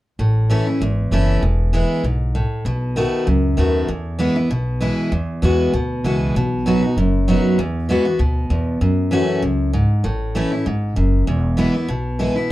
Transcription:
0.19 A1 A2
0.50 E3 A3 C#4 E4
0.67 C#4 E4
0.81 G#1 E2
1.11 F#1 E3 A3 C#4 E4
1.42 E1 E2
1.73 E3 G#3 B3 E4
2.03 B1 G#2
2.35 A2
2.65 B1 B2
2.96 D#3 A3 B3 F#4
3.27 C#2 F#2
3.57 D#2 D#3 A3 B3 F#4
3.88 E2
4.19 E3 G#3 B3 E4
4.36 B3 E4
4.50 B1 B2
4.81 E3 G#3 B3 E4
5.12 E2
5.42 E2 E3 G#3 B3 F#4
5.74 D2 B2
6.04 C#2 E3 G#3 B3 F#4
6.35 B1 B2
6.66 F#3 B3 D#4 F#4
6.83 D#4 F#4
6.97 F#1 F#2
7.28 F#3 B3 D#4 F#4
7.58 E2
7.89 E3 G#3 B3 F#4
8.05 B3 F#4
8.19 D2 B2
8.50 E2
8.81 F#2
9.11 E3 A3 C#4 F#4
9.42 C#2 F#2
9.73 G#2
10.04 A1 A2
10.35 E3 A3 C#4 E4
10.52 C#4 E4
10.66 G#1 G#2
10.96 F#1 F#2
11.27 E1 E2
11.57 E3 G#3 B3 E4
11.74 B3 E4
11.88 B1 B2
12.19 E3 G#3 B3 E4
12.36 B3 E4

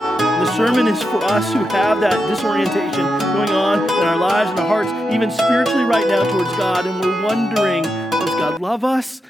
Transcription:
Already playing: E2 A3 C#4 E4 F#4 A4
0.19 B2 D#4 G#4
0.46 F#3 B3 D#4 F#4
0.66 F#4 A4
0.73 F#2 D#4 G#4
1.00 F#3 B3 D#4 F#4 A4
1.21 G#4 B4
1.28 A2 E4 A4
1.55 A3 C#4 E4
1.70 G#4 B4
1.83 E2
2.10 A3 C#4 E4 F#4 A4
2.38 F#2 C#4 G#4
2.64 F#3 A3 C#4 D#4 F#4
2.92 C#3 C#4 G#4
3.19 F#3 A3 C#4 F#4 A4
3.47 B2 D#4 G#4
3.74 A3 B3 D#4
3.88 G#4 B4
4.01 F#2
4.28 A3 B3 D#4 F#4 A4
4.56 E3 B3 E4
4.83 B3 E4 G#4
5.11 B2
5.38 B3 E4 G#4 E5
5.66 E3 C#5
5.93 B3 E4 G#4 B4
6.01 B4
6.09 B4
6.17 B2 B4
6.25 B4
6.31 B4
6.39 B4
6.45 B3 E4 G#4 B4
6.53 B4
6.61 B4
6.75 F#3 A4
7.02 C#4 F#4 G#4 A4
7.29 C#3 F#4
7.56 C#4 F#4 A4 D#5
7.84 A2 C#5
8.12 A3 C#4 E4 B4
8.21 C#5
8.27 B4
8.40 E2

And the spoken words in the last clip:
And the sermon is for us who have that disorientation going on in our lives and our hearts, even spiritually right now towards God. And we're wondering Does God love us?